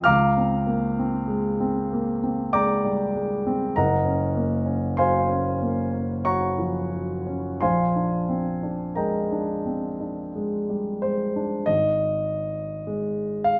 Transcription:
0.04 3.71 C#2 medium
0.04 2.49 F5 medium
0.04 2.49 A#5 medium
0.04 2.49 D6 medium
0.04 2.52 F6 medium
0.37 0.86 C4 soft
0.66 1.16 A#3 soft
0.99 1.48 C4 soft
1.28 1.78 G#3 soft
1.60 2.10 C4 soft
1.93 2.42 A#3 soft
2.23 2.72 C4 soft
2.53 3.02 G#3 soft
2.53 3.71 D5 medium
2.53 3.71 G5 medium
2.53 3.71 A#5 medium
2.53 3.75 D6 medium
2.85 3.15 G3 soft
3.15 3.63 G#3 soft
3.47 3.76 C4 soft
3.76 7.58 F#1 soft
3.76 4.94 A#4 soft
3.76 4.94 D#5 medium
3.76 4.94 F#5 medium
3.76 4.98 A#5 medium
4.05 4.54 C#4 soft
4.36 4.85 A#3 soft
4.66 5.16 C#4 soft
4.97 5.48 F#3 soft
4.97 6.21 C5 medium
4.97 6.21 F5 medium
4.97 6.21 G#5 soft
4.97 6.24 C6 medium
5.29 5.80 C#4 soft
5.62 6.12 A#3 soft
5.93 6.45 C#4 soft
6.25 6.78 F#3 soft
6.25 7.58 C#5 soft
6.25 7.58 F#5 medium
6.25 7.58 A#5 soft
6.25 7.62 C#6 medium
6.58 6.92 F3 soft
6.94 7.48 F#3 soft
7.27 7.62 C#4 soft
7.61 11.64 A#1 soft
7.61 8.95 C5 soft
7.61 8.95 F5 medium
7.61 8.95 G#5 soft
7.61 8.98 C6 medium
7.96 8.51 D4 soft
8.29 8.84 C4 soft
8.63 9.18 D4 soft
8.96 9.52 G#3 soft
8.96 10.29 A#4 soft
8.96 10.29 D#5 soft
8.96 10.29 G5 soft
8.96 10.32 A#5 soft
9.32 9.86 D4 soft
9.66 10.20 C4 soft
10.01 10.55 D4 soft
10.36 10.90 G#3 soft
10.69 11.03 G3 soft
11.02 11.56 G#3 soft
11.02 11.67 C5 medium
11.36 11.67 D4 soft
11.66 13.60 G#1 soft
11.66 13.44 D#5 medium
12.87 13.60 G#3 soft
13.44 13.60 F5 medium

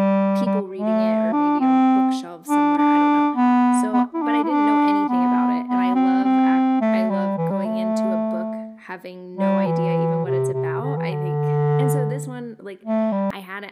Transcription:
0.00 0.43 G3 loud
0.46 0.59 G3 medium
0.77 1.34 A3 loud
1.32 1.60 D4 loud
1.60 2.21 C4 loud
2.48 2.74 D4 loud
2.78 3.30 D4 loud
3.36 3.88 B3 loud
3.93 4.02 B3 medium
4.14 4.24 E4 medium
4.22 4.43 D4 loud
4.43 4.52 E4 medium
4.50 5.07 D4 loud
5.09 5.61 B3 loud
5.67 5.92 B3 medium
5.95 6.20 C4 loud
6.24 6.76 C4 loud
6.81 7.11 A3 loud
7.10 7.37 G3 medium
7.38 7.52 E3 medium
7.51 7.66 G3 medium
7.65 8.80 A3 medium
9.37 9.68 G3 medium
9.67 10.24 E3 medium
10.25 10.51 C3 medium
10.53 10.80 C3 medium
10.82 10.98 D3 medium
10.97 11.13 E3 medium
11.11 12.55 D3 medium
12.83 13.14 A3 loud
13.12 13.30 G3 medium

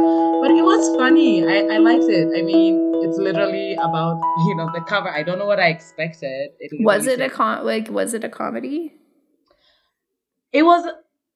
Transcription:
0.00 0.47 E4 medium
0.00 0.27 E5 soft
0.00 0.17 G#5 medium
0.18 0.42 G#5 medium
0.33 0.48 B4 soft
0.48 1.09 E4 medium
0.48 2.12 A5 medium
0.63 0.88 B4 soft
0.79 1.04 D#5 medium
0.94 1.20 B4 medium
1.10 1.77 E4 medium
1.26 1.54 D#5 soft
1.43 1.71 B4 soft
1.60 1.89 D#5 soft
1.78 2.52 E4 soft
1.97 2.27 B4 soft
2.15 2.46 D#5 soft
2.34 2.54 B4 soft
2.53 5.72 E4 medium
2.53 3.33 E5 soft
2.93 6.13 B4 soft
3.35 6.54 E5 soft
3.78 6.97 G#5 soft
4.22 7.41 B5 soft
4.68 7.87 E6 soft
5.15 8.34 G#6 soft
5.64 8.65 B6 soft

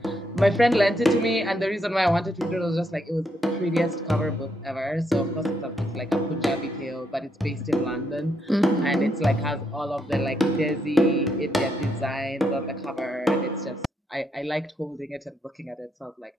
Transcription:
0.04 kendang high soft
0.38 kendang low medium
0.55 kendang slap soft
0.72 kendang high soft
1.06 kendang high soft
1.06 kendang low medium
1.22 kendang slap soft
2.07 kendang low soft
2.41 kendang high soft
3.26 kendang slap soft
3.43 kendang high medium
3.76 kendang high soft
3.93 kendang slap soft
4.10 kendang low medium
5.12 kendang high soft
5.12 kendang low soft
5.45 kendang high soft
5.78 kendang low soft
5.95 kendang slap soft
6.12 kendang high soft
6.44 kendang high soft
6.44 kendang low medium
7.41 kendang low soft
7.73 kendang high soft
8.19 kendang slap soft
8.48 kendang slap soft
8.63 kendang high medium
8.79 kendang slap soft
8.94 kendang high soft
9.24 kendang low medium
9.98 kendang slap soft
10.12 kendang high soft
10.12 kendang low soft
10.28 kendang slap soft
10.41 kendang high soft
10.55 kendang slap soft
10.69 kendang slap soft
10.97 kendang slap soft
10.97 kendang high medium
11.27 kendang low soft
11.55 kendang low medium
11.83 kendang low medium
12.41 kendang high medium
12.84 kendang slap soft
12.98 kendang slap soft
13.27 kendang slap soft
13.27 kendang high medium

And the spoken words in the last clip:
My friend lent it to me, and the reason why I wanted to read it was just like it was the prettiest cover book ever. So of course it's a, it's like a Punjabi tale, but it's based in London, mm-hmm. and it's like has all of the like Desi India designs on the cover, and it's just I I liked holding it and looking at it, so I was like